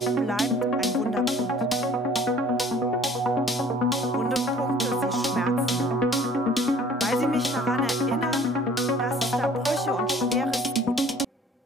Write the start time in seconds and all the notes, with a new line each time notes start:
Already playing: B2
0.06 B3
0.17 C#4
0.28 B3
0.39 C#4, open hi-hat
0.50 A#3
0.61 B3
0.73 C#4
0.83 B3, open hi-hat
0.95 C#4
1.05 A#3
1.17 B3
1.27 C#4, open hi-hat
1.39 B3
1.49 C#4
1.61 A#3
1.71 B3, open hi-hat
1.83 C#4
1.94 B3
2.05 C#4
2.16 A#3, open hi-hat
2.27 B3
2.38 C#4
2.49 B3
2.60 B4, open hi-hat
2.71 A#3
2.82 B3
2.93 F#4
3.04 C#4, open hi-hat
3.15 B3
3.26 B3
3.37 C#4
3.48 B3, open hi-hat
3.59 C#4
3.70 A#3
3.81 B3
3.92 C#4, open hi-hat
4.03 B3
4.14 C#4
4.25 A#3
4.36 B3, open hi-hat
4.47 C#4
4.58 B3
4.69 C#4
4.80 A#3, open hi-hat
4.92 B3
5.02 C#4
5.14 B3
5.24 C#4, open hi-hat
5.36 A#3
5.46 B3
5.58 C#4
5.68 B3, open hi-hat
5.80 C#4
5.91 A#3
6.02 B3
6.13 C#4, open hi-hat
6.24 B3
6.35 C#4
6.46 A#3
6.57 B3, open hi-hat
6.68 C#4
6.79 B3
6.90 C#4
7.01 A#3, open hi-hat
7.12 B3
7.23 C#4
7.34 B3
7.45 C#4, open hi-hat
7.56 A#3
7.67 B3
7.78 C#4
7.89 B3, open hi-hat
8.00 C#4
8.11 A#3
8.22 B3
8.33 C#4, open hi-hat
8.44 B3
8.55 C#4
8.66 A#3
8.77 B3, open hi-hat
8.89 C#4
8.99 B3
9.11 C#4
9.21 A#3, open hi-hat
9.33 B3
9.43 C#4
9.55 B3
9.65 D4, open hi-hat
9.77 G4
9.87 G4
9.99 F#4
10.09 C#4, open hi-hat
10.21 B3
10.32 B2 B3, closed hi-hat
10.43 C#4
10.53 B3, open hi-hat
10.65 C#4, closed hi-hat
10.76 A#3, closed hi-hat
10.87 B3
10.98 C#4, open hi-hat
11.09 B3, closed hi-hat
11.20 C#4, closed hi-hat